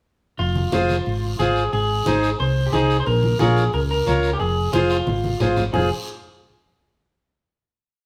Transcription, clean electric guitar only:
0.39 1.36 F4 medium
1.39 1.71 G#4 medium
1.73 2.36 G#4 medium
2.40 2.67 C5 medium
2.66 2.73 G4 medium
2.73 2.98 G#4 medium
3.00 3.06 C5 medium
3.07 3.40 A#4 loud
3.40 3.71 G#4 medium
3.74 3.79 A#4 medium
3.91 4.33 A#4 medium
4.33 4.39 G4 medium
4.40 4.73 G#4 loud
4.73 4.89 F4 medium
4.91 5.53 F4 medium
5.74 5.89 G#4 medium

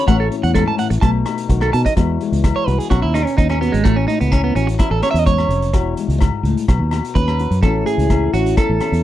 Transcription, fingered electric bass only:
0.08 0.28 A1 medium
0.44 0.64 E2 medium
0.91 1.01 A1 medium
1.02 1.23 B1 loud
1.49 1.70 B1 medium
1.74 1.84 B2 medium
1.97 2.17 E2 medium
2.32 2.53 C#2 medium
2.68 2.78 C2 medium
2.91 3.01 B1 loud
3.04 3.24 D#2 medium
3.38 3.69 D#2 medium
3.74 3.84 G#1 medium
3.85 4.05 A1 medium
4.21 4.51 C#2 medium
4.55 4.76 A1 medium
4.91 5.01 A1 medium
5.14 5.45 E2 medium
5.49 5.73 F1 loud
5.73 5.94 E1 medium
6.08 6.29 C#2 medium
6.43 6.54 C#2 medium
6.68 6.78 B1 loud
6.79 7.00 D#2 medium
7.15 7.46 D#2 medium
7.51 7.61 F#2 medium
7.62 7.83 A1 medium
7.98 8.28 C#2 medium
8.33 8.54 A1 medium
8.69 8.79 A1 medium
8.92 9.03 E2 medium

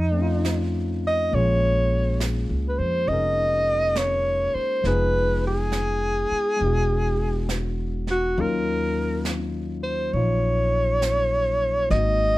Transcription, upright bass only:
0.00 1.29 F2 medium
1.33 2.46 A#1 medium
2.50 2.77 C#2 medium
2.79 3.06 F2 medium
3.08 4.50 F1 medium
4.54 muted upright bass stroke soft
4.84 6.26 F1 medium
6.31 muted upright bass stroke soft
6.61 8.33 E1 medium
8.38 10.10 D#2 medium
10.13 11.86 A#1 medium
11.90 12.37 G#1 medium

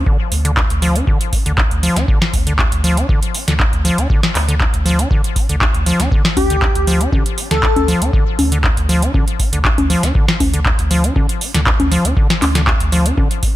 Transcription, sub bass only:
0.32 0.64 D2 loud
0.70 1.01 D2 loud
1.07 1.17 A1 medium
1.46 1.63 D2 medium
1.71 1.88 D2 medium
1.96 2.05 D2 medium
2.33 2.65 D2 loud
2.72 3.03 D2 loud
3.09 3.18 A1 medium
3.48 3.65 D2 medium
3.73 3.90 D2 medium
3.98 4.06 D2 medium
4.35 4.67 D2 loud
4.74 5.05 D2 loud
5.11 5.20 A1 medium
5.49 5.66 D2 medium
5.75 5.92 D2 medium
6.00 6.08 D2 medium
6.37 6.69 D2 loud
6.75 7.07 D2 loud
7.12 7.22 A1 medium
7.51 7.68 D2 medium
7.76 7.93 D2 medium
8.01 8.10 D2 medium
8.39 8.71 D2 loud
8.77 9.08 D2 loud
9.14 9.23 A1 medium
9.53 9.70 D2 medium
9.78 9.95 D2 medium
10.03 10.11 D2 medium
10.40 10.72 D2 loud
10.79 11.10 D2 loud
11.16 11.25 A1 medium
11.55 11.71 D2 medium
11.80 11.97 D2 medium
12.05 12.13 D2 medium
12.42 12.74 D2 loud
12.81 13.12 D2 loud
13.18 13.27 A1 medium

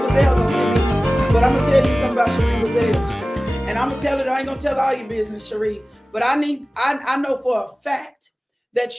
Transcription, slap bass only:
0.09 0.19 G1 medium
0.37 0.46 G1 loud
0.50 0.71 G2 loud
0.91 1.01 G1 loud
1.04 1.15 F1 loud
1.18 1.28 F#1 medium
1.31 1.52 G1 loud
1.59 1.80 G1 loud
1.85 2.06 G2 loud
2.27 2.37 F2 loud
2.40 2.61 G2 medium
2.81 2.91 F2 loud
2.94 muted slap bass stroke soft
3.09 3.19 G2 loud
3.36 3.46 C2 medium
3.48 3.81 C2 loud
3.89 4.00 C2 loud
4.02 4.24 C3 loud
4.43 4.54 D2 medium
4.71 4.81 C2 loud
4.84 5.06 C3 loud
5.26 5.36 D2 loud
5.38 5.53 A#1 loud
5.53 5.65 B1 medium
5.65 5.87 C2 loud
5.93 6.14 C2 loud
6.19 6.41 C3 loud
6.62 6.72 C2 medium
6.74 6.86 D2 loud
7.02 7.13 C2 medium
7.16 7.26 D2 medium
7.28 7.40 G1 loud
7.56 7.68 A#1 medium
7.70 7.80 B1 medium

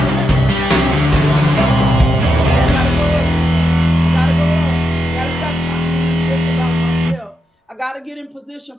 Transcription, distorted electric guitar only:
0.09 0.25 C3 medium
0.30 0.46 C3 medium
0.49 0.70 G3 loud
0.70 0.91 C3 loud
0.91 1.10 D3 loud
1.11 1.54 D3 loud
1.54 2.20 C3 loud
2.20 2.43 A2 loud
2.44 2.67 C3 loud
2.65 7.04 E2 loud
2.65 7.06 B2 loud
2.69 7.08 E3 loud

